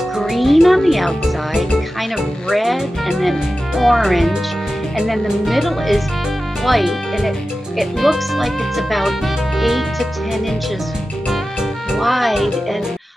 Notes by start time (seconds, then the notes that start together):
Already playing: A1
0.00 F#4
0.14 G3 A4 E5, high conga, maracas
0.29 cowbell, high conga, short guiro, maracas
0.44 E2 E3 E4 G4 E5, cowbell, high conga, short guiro, maracas
0.60 A4, cowbell, high conga, low conga, long guiro, claves, maracas
0.76 C#3 C#4 A4 C#5, high conga, low conga
0.92 D2, cowbell, high conga, short guiro, maracas
1.06 A3 G4 A4 A5, high conga, short guiro, claves, maracas
1.21 D2 D4 F#4 A4, cowbell, high conga, long guiro, claves, maracas
1.53 D2 D4 F#4 A4, cowbell, high conga, long guiro, claves, maracas
1.69 D2 D4 F#4 A4, cowbell, high conga, long guiro, claves, maracas
2.17 D2 D4 F#4 A4, cowbell, high conga, long guiro, claves, maracas
2.48 cowbell, high conga, long guiro, claves, maracas
2.64 F3 F4 G4, high conga, maracas
2.79 F3 F4 G4, cowbell, high conga, short guiro, maracas
2.94 D2 D3 D4 A#4 D5, cowbell, high conga, short guiro, maracas
3.10 G4, cowbell, high conga, low conga, long guiro, claves, maracas
3.27 D3 D4 D5, high conga, low conga
3.41 C2, cowbell, high conga, short guiro, maracas
3.57 G3 F4 G4 A#4, high conga, short guiro, claves, maracas
3.72 D#3 D#4 G4 D#5, cowbell, high conga, long guiro, maracas
3.90 F4, high conga
4.04 G3 D4 G4 A#4, cowbell, high conga, short guiro, claves, maracas
4.19 G2 D#3 D#4 D#5, cowbell, high conga, short guiro, maracas
4.35 cowbell, high conga, long guiro, maracas
4.51 G3 G4 A#4, high conga, claves
4.66 D#2 G3 G4 A#4, cowbell, high conga, short guiro, maracas
4.83 D#3 D#4 D#5, high conga, short guiro, maracas
4.98 cowbell, high conga, long guiro, claves, maracas
5.15 G3 G4 A#4, high conga
5.30 G3 G4 A#4, cowbell, high conga, short guiro, maracas
5.45 A#1 D#3 D#4 A#4 D#5, cowbell, high conga, short guiro, maracas
5.61 G4, cowbell, high conga, low conga, long guiro, claves, maracas
5.77 D#3 D#4 D#5, high conga, low conga
5.92 G1, cowbell, high conga, short guiro, maracas
6.08 G3 F4 G4 A#4, high conga, short guiro, claves, maracas
6.24 D3 D4 G4 D5, cowbell, high conga, long guiro, maracas
6.40 F4, high conga
6.55 G3 D4 G4 A#4, cowbell, high conga, short guiro, claves, maracas
6.71 G2 D3 D4 G4 D5, cowbell, high conga, short guiro, maracas
6.86 cowbell, high conga, long guiro, maracas
7.03 G3 G4 A#4, high conga, claves
7.18 G2 G3 G4 A#4, cowbell, high conga, short guiro, maracas
7.33 D3 D4 D5, high conga, short guiro, maracas
7.49 cowbell, high conga, long guiro, claves, maracas
7.65 F3 F4 G4, high conga, maracas
7.80 F3 F4 G4, cowbell, high conga, short guiro, maracas
7.95 G2 D3 D4 C5 D5, cowbell, high conga, short guiro, maracas
8.12 cowbell, high conga, low conga, long guiro, claves, maracas
8.27 D3 D4 C5 D5, high conga, maracas
8.43 C2 C5, cowbell, high conga, short guiro, maracas
8.59 G3 G4 A#4, high conga, short guiro, claves, maracas
8.74 D#3 D#4 D#5, cowbell, high conga, long guiro, maracas
8.90 A#4, high conga
9.05 G3 G4 A#4, cowbell, high conga, short guiro, claves, maracas
9.21 C2 D#3 D#4 G4 D#5, cowbell, high conga, short guiro, maracas
9.37 D#4, cowbell, high conga, maracas
9.52 G3 G4 A#4, claves
9.68 D#2 G3 G4 A#4, cowbell, high conga, short guiro, maracas
9.84 D#3 D#4 D#5, high conga, short guiro, maracas
9.99 cowbell, high conga, long guiro, claves, maracas
10.16 G3 G4 A#4, high conga
10.31 G3 G4 A#4, cowbell, high conga, short guiro, maracas
10.47 A#1 D#3 D#4 D#5, cowbell, high conga, short guiro, maracas
10.62 cowbell, high conga, low conga, long guiro, claves, maracas
10.79 D#3 D#4 D#5, high conga, maracas
10.94 G1, cowbell, high conga, short guiro, maracas
11.10 G3 G4 A#4, high conga, short guiro, claves, maracas
11.25 G1 D4 F4 G4 A#4, cowbell, high conga, long guiro, claves, maracas
11.42 G4
11.57 G1 D4 G4 A#4, cowbell, high conga, long guiro, claves, maracas
11.74 A#4
11.88 G1 D4 G4 A#4, cowbell, high conga, long guiro, claves, maracas
12.05 C5
12.20 G4
12.35 G1 D4 G4 A#4, cowbell, high conga, long guiro, claves, maracas
12.52 F3, cowbell, high conga, long guiro, claves, maracas
12.67 F3 G3 F4 G4, high conga
12.83 F3 A#3 F4 G4, cowbell, high conga, short guiro, maracas